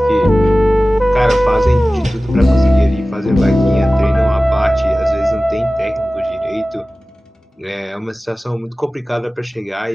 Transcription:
0.00 0.20 D2 medium
0.00 0.21 F3 soft
0.00 0.22 A3 soft
0.00 0.24 C4 soft
0.00 0.30 B4 medium
0.00 0.25 E5 soft
0.22 1.62 G1 medium
0.22 2.40 F3 soft
0.22 2.41 A3 soft
0.22 2.40 B3 soft
0.22 2.41 D4 soft
0.22 brush sweep soft
0.29 0.96 A4 medium
1.00 2.02 B4 medium
1.29 snare soft
1.29 hi-hat pedal soft
1.66 2.00 D2 soft
2.03 2.38 B1 soft
2.03 snare soft
2.28 2.81 C3 soft
2.34 2.84 G3 soft
2.40 2.84 C2 medium
2.40 2.87 B3 soft
2.40 kick soft
2.40 ride soft
2.46 2.90 D4 soft
2.46 2.86 E5 medium
2.53 2.93 E4 soft
3.25 6.85 C3 soft
3.31 6.91 G3 soft
3.36 6.93 C2 medium
3.36 6.97 B3 soft
3.36 kick soft
3.36 ride soft
3.43 7.03 D4 soft
3.43 6.99 E5 medium
3.49 7.10 E4 soft
3.58 7.14 G4 soft
3.64 7.21 B4 soft
3.73 7.29 D5 soft
3.82 7.38 G5 soft
3.92 7.49 B5 soft
4.03 7.59 D6 soft
4.15 7.71 G6 soft

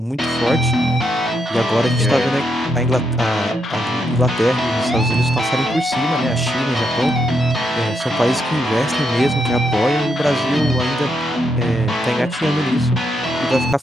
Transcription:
0.19 0.46 E2 medium
0.19 0.46 B2 medium
0.19 0.46 E3 loud
0.19 0.48 D#5 loud
0.46 0.69 E2 medium
0.46 0.69 B2 medium
0.46 1.01 G5 loud
0.73 0.96 E2 medium
0.73 0.96 B2 medium
1.00 1.27 A2 medium
1.00 1.28 E3 loud
1.00 1.28 A3 medium
1.00 1.27 F#5 loud
1.27 1.84 E5 medium
1.27 muted distorted electric guitar stroke medium
1.55 1.82 G2 loud
1.55 1.82 D3 medium
1.55 1.83 G3 loud
1.83 2.05 E2 medium
1.83 2.05 B2 medium
1.83 2.22 D#5 medium
2.10 2.36 B2 medium
2.10 2.37 F#3 medium
2.10 2.37 B3 loud
2.37 2.63 E2 medium
2.37 2.64 B2 loud
2.37 2.64 E3 loud
2.65 2.87 E2 medium
2.65 2.87 B2 medium
2.92 3.14 E2 medium
2.92 3.14 B2 medium
3.19 3.46 A2 medium
3.19 3.46 E3 loud
3.19 3.46 A3 loud
3.47 muted distorted electric guitar stroke medium
3.73 4.00 G2 medium
3.73 4.00 D3 medium
3.73 4.01 G3 loud
4.01 4.23 E2 medium
4.01 4.24 B2 medium
4.28 4.55 B2 medium
4.28 4.55 F#3 medium
4.28 4.55 B3 loud
4.55 4.82 E2 loud
4.55 4.83 B2 loud
4.55 4.83 E3 loud
4.55 4.86 E5 loud
4.84 5.05 E2 medium
4.84 5.05 B2 medium
4.84 5.35 A5 loud
5.11 5.33 E2 medium
5.11 5.33 B2 medium
5.38 5.64 A2 medium
5.38 5.65 E3 medium
5.38 5.65 A3 loud
5.38 5.67 G5 loud
5.66 6.20 F#5 medium
5.66 muted distorted electric guitar stroke medium
5.93 6.19 G2 medium
5.93 6.19 D3 loud
5.93 6.20 G3 loud
6.20 6.41 E2 medium
6.20 6.42 B2 medium
6.20 6.58 E5 medium
6.47 6.73 B2 medium
6.47 6.73 F#3 medium
6.47 6.74 B3 loud
6.74 7.00 E2 medium
6.74 7.01 B2 loud
6.74 7.01 E3 medium
6.74 7.03 D#5 loud
7.01 7.23 E2 medium
7.01 7.23 B2 medium
7.01 7.16 G5 medium
7.16 7.29 F#5 medium
7.28 7.50 E2 medium
7.28 7.50 B2 medium
7.28 7.55 E5 medium
7.56 7.82 A2 loud
7.56 7.82 E3 medium
7.56 7.82 A3 loud
7.56 8.33 E5 medium
7.84 muted distorted electric guitar stroke medium
8.11 8.36 G2 medium
8.11 8.37 D3 medium
8.11 8.37 G3 medium
8.37 8.63 F2 loud
8.37 8.63 C3 loud
8.37 8.64 F3 loud
8.64 8.89 E2 medium
8.64 8.90 B2 medium
8.64 8.90 E3 loud
8.90 9.17 E2 medium
8.90 9.17 B2 medium
8.90 9.17 E3 loud
8.90 9.20 D#5 loud
9.18 9.40 E2 medium
9.18 9.40 B2 medium
9.18 9.74 G5 loud
9.46 9.67 E2 medium
9.46 9.67 B2 medium
9.73 9.99 A2 medium
9.73 9.99 E3 loud
9.73 9.99 A3 loud
9.73 10.00 F#5 medium
10.00 10.56 E5 medium
10.00 muted distorted electric guitar stroke medium
10.26 10.52 G2 medium
10.26 10.53 D3 loud
10.26 10.53 G3 loud
10.54 10.75 E2 medium
10.54 10.75 B2 medium
10.54 10.91 D#5 medium
10.80 11.06 B2 medium
10.80 11.06 F#3 loud
10.80 11.07 B3 medium
11.07 11.33 E2 loud
11.07 11.34 B2 loud
11.07 11.34 E3 loud
11.34 11.56 E2 medium
11.34 11.56 B2 medium
11.61 11.83 E2 medium
11.61 11.83 B2 medium
11.88 12.15 A2 loud
11.88 12.15 E3 loud
11.88 12.15 A3 loud
12.16 muted distorted electric guitar stroke medium
12.42 12.69 G2 medium
12.42 12.69 D3 medium
12.42 12.69 G3 loud
12.70 12.91 E2 medium
12.70 12.91 B2 medium
12.96 13.23 B2 medium
12.96 13.23 F#3 medium
12.96 13.23 B3 loud
13.23 13.50 E2 medium
13.23 13.50 B2 loud
13.23 13.50 E3 loud
13.23 13.52 E5 medium
13.51 13.73 E2 medium
13.51 13.73 B2 medium
13.51 13.73 A5 medium

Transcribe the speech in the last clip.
muito forte, e agora a gente está É. vendo a Ingla- a- a Inglaterra e os Estados Unidos passarem por cima, né? A China, o Japão, é, são países que investem mesmo, que apoiam, e o Brasil ainda está engatinhando nisso e vai ficar